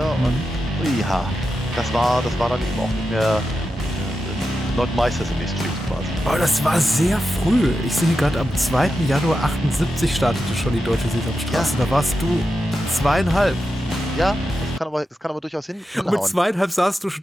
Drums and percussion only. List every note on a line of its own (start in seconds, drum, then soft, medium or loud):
0.25 kick medium
0.25 open hi-hat soft
0.55 kick medium
0.84 snare loud
0.84 open hi-hat medium
1.14 kick loud
1.43 kick loud
1.43 open hi-hat medium
2.02 snare loud
2.02 open hi-hat medium
2.32 kick medium
2.61 kick loud
2.61 open hi-hat medium
2.91 kick medium
3.20 snare loud
3.20 open hi-hat medium
3.50 kick loud
3.80 kick loud
3.80 open hi-hat medium
4.40 snare loud
4.40 open hi-hat medium
4.69 kick medium
4.99 kick loud
4.99 open hi-hat medium
5.28 kick medium
5.59 snare loud
5.59 open hi-hat medium
5.88 kick medium
6.17 kick loud
6.17 open hi-hat medium
6.76 snare loud
6.76 open hi-hat medium
7.06 kick medium
7.36 kick loud
7.36 open hi-hat medium
7.66 kick medium
7.96 snare loud
7.96 open hi-hat medium
8.25 kick medium
8.55 kick loud
8.55 open hi-hat medium
9.14 snare loud
9.14 open hi-hat soft
9.44 kick medium
9.74 kick loud
9.74 open hi-hat soft
10.04 kick medium
10.34 snare loud
10.34 open hi-hat soft
10.63 kick medium
10.93 kick loud
10.93 open hi-hat medium
11.52 snare loud
11.52 open hi-hat medium
11.82 kick medium
12.12 kick loud
12.12 open hi-hat medium
12.42 kick medium
12.72 snare loud
12.72 open hi-hat medium
13.01 kick medium
13.31 kick loud
13.31 open hi-hat medium
13.90 snare loud
13.90 open hi-hat medium
14.20 kick medium
14.50 kick loud
14.50 open hi-hat medium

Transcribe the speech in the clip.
Mhm. Und ui, ja, das war, das war dann eben auch nicht mehr äh, Not My Sesame Street quasi. Oh, das war sehr früh. Ich sehe gerade am 2. Januar 78 startete schon die Deutsche Sesamstraße. Da warst du zweieinhalb. Ja, Das kann aber, das kann aber durchaus hin, Und mit zweieinhalb saßt du schon